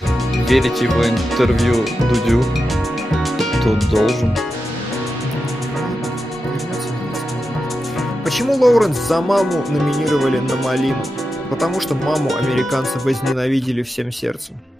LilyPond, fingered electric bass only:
\new Staff \with { instrumentName = "Fingered electric bass" } { \clef bass \time 4/4 \key b \major \tempo 4 = 108 b,,8. fis,,16 r8 dis,16 r8. fis,,16 fis,,16 r8 b,,16 r16 | b,,8. fis,,16 r8 dis,16 r8 b,,16 fis,,16 fis,,16 r8 fis,,16 r16 | r1 | r1 |
r1 | r1 | }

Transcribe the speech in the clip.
верить его интервью Дудю, то должен. Ну и ладно. Вернется, вернется, молодец. Почему Лоуренс за маму номинировали на малину? Потому что маму американцы возненавидели всем сердцем.